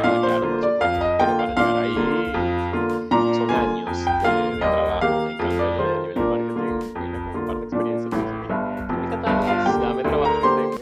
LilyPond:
<<
  \new Staff \with { instrumentName = "Upright piano" } { \time 2/4 \key bes \major \tempo 4 = 78 f''16 c''8 d''16 f''16 ees''16 g''16 f''16 | f''2 | bes''8 aes''8. g''16 f''8 | ees''8 f''8. d''16 c''8 |
bes'2~ | bes'4 r4 | r16 <f' f''>16 <g' g''>8. <bes' bes''>16 <c'' c'''>8 | }
  \new Staff \with { instrumentName = "Upright piano" } { \clef bass \time 2/4 \key bes \major <bes, d'>8 <d bes f'>8 f,8 <d bes f'>8 | <bes, d'>8 <d bes f'>8 f,8 <d bes f'>8 | <bes, d'>8 <d bes f'>8 f,8 <d bes f'>8 | <ees, g>8 <ees bes g'>8 <f, a>8 <ees a f'>8 |
<bes, d'>8 <d bes f'>8 f,8 <d bes f'>8 | <bes, d'>8 <a,, a,>8 <g,, g,>8 <f,, f,>8 | <g,, g,>8 <d bes>8 <d, d>8 <d bes g'>8 | }
>>